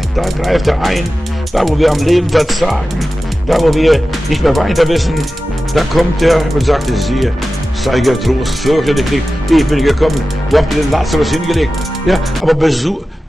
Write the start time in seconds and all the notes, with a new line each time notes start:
0.03 G1, kick, closed hi-hat
0.24 closed hi-hat
0.27 closed hi-hat
0.31 closed hi-hat
0.44 closed hi-hat
0.65 G1, kick, closed hi-hat
0.85 snare, clap, closed hi-hat
0.96 shaker
1.06 D2, kick, closed hi-hat
1.26 closed hi-hat
1.47 closed hi-hat, shaker
1.57 closed hi-hat
1.67 G1, kick, closed hi-hat
1.88 closed hi-hat
1.92 closed hi-hat
1.95 G2, closed hi-hat, shaker
2.09 closed hi-hat
2.19 G2
2.29 closed hi-hat
2.40 shaker
2.50 snare, clap, closed hi-hat
2.70 kick, closed hi-hat
2.81 G1
2.91 closed hi-hat
3.01 snare, shaker
3.11 closed hi-hat
3.22 F1, closed hi-hat
3.32 G1 G3 D4 A#4, kick, closed hi-hat
3.52 closed hi-hat
3.56 closed hi-hat
3.59 closed hi-hat
3.73 closed hi-hat
3.93 G1, kick, closed hi-hat
4.14 snare, clap, closed hi-hat
4.25 shaker
4.35 D2, kick, closed hi-hat
4.55 closed hi-hat
4.76 closed hi-hat, shaker
4.86 closed hi-hat
4.96 G1, kick, closed hi-hat
5.17 closed hi-hat
5.20 closed hi-hat
5.24 closed hi-hat, shaker
5.37 closed hi-hat
5.48 F1
5.58 closed hi-hat
5.68 shaker
5.78 snare, clap, closed hi-hat
5.89 G1
5.99 closed hi-hat
6.20 closed hi-hat
6.30 G1, snare, shaker
6.40 closed hi-hat
6.51 closed hi-hat
6.61 G1 D5, kick, closed hi-hat
6.81 closed hi-hat
6.85 closed hi-hat
6.88 closed hi-hat
7.02 closed hi-hat
7.22 G1, kick, closed hi-hat
7.43 snare, clap, closed hi-hat
7.53 shaker
7.63 D2, kick, closed hi-hat
7.84 closed hi-hat
8.04 closed hi-hat, shaker
8.15 closed hi-hat
8.25 G1, kick, closed hi-hat
8.46 closed hi-hat
8.49 closed hi-hat
8.52 closed hi-hat, shaker
8.66 closed hi-hat
8.87 closed hi-hat
8.97 A#1, shaker
9.07 snare, clap, closed hi-hat
9.28 closed hi-hat
9.38 G1
9.48 closed hi-hat
9.59 G1, snare, shaker
9.69 closed hi-hat
9.79 closed hi-hat
9.89 G1 C4 A#4, kick, closed hi-hat
10.10 closed hi-hat
10.13 closed hi-hat
10.17 closed hi-hat
10.30 closed hi-hat
10.51 G1, kick, closed hi-hat
10.72 snare, clap, closed hi-hat
10.82 shaker
10.92 D2, kick, closed hi-hat
11.13 closed hi-hat
11.33 closed hi-hat, shaker
11.44 closed hi-hat
11.54 G1, kick, closed hi-hat
11.74 closed hi-hat
11.78 closed hi-hat
11.81 closed hi-hat, shaker
11.95 closed hi-hat
12.05 F1
12.15 closed hi-hat
12.26 shaker
12.36 snare, clap, closed hi-hat